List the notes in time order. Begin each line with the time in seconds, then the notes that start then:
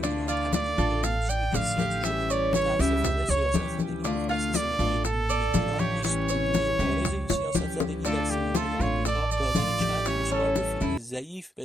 Already playing: D2
0.03 D3 A3 D4 F4, high bongo, high conga, maracas
0.28 F4 D5, high bongo, high conga, maracas
0.53 D3 A3 D4 F4 D5, high bongo, high conga, maracas
0.78 A1 A3 D4 F4 A4, high bongo, high conga, maracas
1.03 F5, muted steel-string acoustic guitar stroke, high bongo, high conga, maracas
1.28 D5 G5, high conga, maracas
1.53 A1 D3 A3 D4 F4 F5, high bongo, low bongo, high conga, maracas
1.78 G4, high bongo, high conga, maracas
2.03 E3 G3 C#4 E4 E5, high bongo, high conga, maracas
2.28 C#5, high bongo, high conga, maracas
2.32 D5
2.53 E3 G3 C#4 E4 C#5, high bongo, high conga, maracas
2.78 C#2 G3 C#4 E4 G4 E5, high bongo, high conga, maracas
3.04 muted steel-string acoustic guitar stroke, high bongo, high conga, low conga, maracas
3.29 C#2 C#5, high conga, low conga
3.54 D2 E3 G3 C#4 E4 G4, high bongo, low bongo, high conga, maracas
3.79 high bongo, high conga, maracas
4.04 D3 A3 D4 F4, high bongo, high conga, maracas
4.29 F4 F5, high bongo, high conga
4.54 D3 A3 D4 F4 D5, high bongo, high conga, maracas
4.79 A1 A3 D4 F4 A4, high bongo, high conga, maracas
5.04 A4, muted steel-string acoustic guitar stroke, high bongo, high conga, maracas
5.29 D5, high conga, maracas
5.54 A1 D3 A3 D4 F4, high bongo, low bongo, high conga, maracas
5.79 G4 C#5, high bongo, high conga, maracas
6.03 E3 G3 C#4 E4 C#5, high bongo, high conga, maracas
6.29 C#5, high bongo, high conga, maracas
6.54 E3 G3 C#4 E4, high bongo, high conga, maracas
6.79 C#2 G3 C#4 E4 G4, high bongo, high conga, maracas
7.04 muted steel-string acoustic guitar stroke, high bongo, high conga, low conga, maracas
7.30 C#2 C#5, high bongo, high conga, low conga, maracas
7.54 D2 E3 G3 C#4 E4 G4, high bongo, high conga, maracas
7.80 low bongo, high conga, maracas
8.05 D3 A3 D4 F4 A4, high bongo, maracas
8.30 G4, high bongo, high conga
8.54 D3 A3 D4 F4 A4, high bongo, high conga, maracas
8.79 A1 A3 D4 F4 C#5, high bongo, high conga, maracas
9.04 A4 D5, muted steel-string acoustic guitar stroke, high bongo, high conga, maracas
9.31 D5, high conga, maracas
9.55 A1 D3 A3 D4 F4, high bongo, low bongo, high conga, maracas
9.80 G4, high bongo, high conga, maracas
10.05 E3 G3 C#4 E4 C#5, high bongo, high conga, maracas
10.30 C#4 A4, high bongo, high conga
10.55 E3 G3 C#4 E4, high bongo, high conga, maracas
10.81 E2 G3 C#4 E4, high bongo, high conga, maracas